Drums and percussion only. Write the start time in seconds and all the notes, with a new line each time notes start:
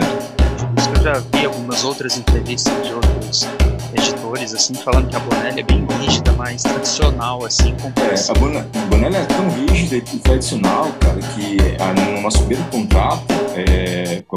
0.01 snare, closed hi-hat
0.20 closed hi-hat
0.39 kick, snare
0.59 mid tom
0.77 snare
0.95 kick, closed hi-hat
1.14 closed hi-hat
1.33 snare, closed hi-hat
1.52 closed hi-hat
1.71 snare, closed hi-hat
1.90 closed hi-hat
2.09 closed hi-hat
2.27 kick, closed hi-hat
2.46 closed hi-hat
2.66 snare, closed hi-hat
2.84 snare, closed hi-hat
3.02 kick, snare, closed hi-hat
3.22 closed hi-hat
3.41 snare, closed hi-hat
3.60 kick, closed hi-hat
3.79 closed hi-hat
3.97 snare, closed hi-hat
4.17 closed hi-hat
4.35 closed hi-hat
4.55 closed hi-hat
4.74 closed hi-hat
4.92 kick, closed hi-hat
5.12 snare, closed hi-hat
5.31 snare, closed hi-hat
5.50 closed hi-hat
5.69 kick, high tom
5.89 snare
6.07 floor tom
6.25 kick, closed hi-hat
6.45 closed hi-hat
6.64 snare, closed hi-hat
6.83 snare, closed hi-hat
7.02 kick, closed hi-hat
7.21 closed hi-hat
7.40 closed hi-hat
7.59 kick, closed hi-hat
7.78 closed hi-hat
7.96 snare, closed hi-hat
8.16 closed hi-hat
8.35 kick, snare, closed hi-hat
8.53 closed hi-hat
8.73 snare, closed hi-hat
8.91 kick, closed hi-hat
9.12 snare, closed hi-hat
9.29 snare, closed hi-hat
9.49 snare, closed hi-hat
9.68 kick, closed hi-hat
9.87 closed hi-hat
10.06 closed hi-hat
10.25 kick, closed hi-hat
10.44 closed hi-hat
10.64 snare, closed hi-hat
10.82 snare, closed hi-hat
11.02 kick, closed hi-hat
11.21 snare, closed hi-hat
11.40 closed hi-hat
11.59 kick, closed hi-hat
11.79 snare, closed hi-hat
11.96 snare, closed hi-hat
12.16 closed hi-hat
12.35 kick, closed hi-hat
12.53 snare, closed hi-hat
12.72 closed hi-hat
12.91 kick, closed hi-hat
13.10 closed hi-hat
13.29 snare, closed hi-hat
13.48 closed hi-hat
13.67 kick, closed hi-hat
13.86 closed hi-hat
14.05 closed hi-hat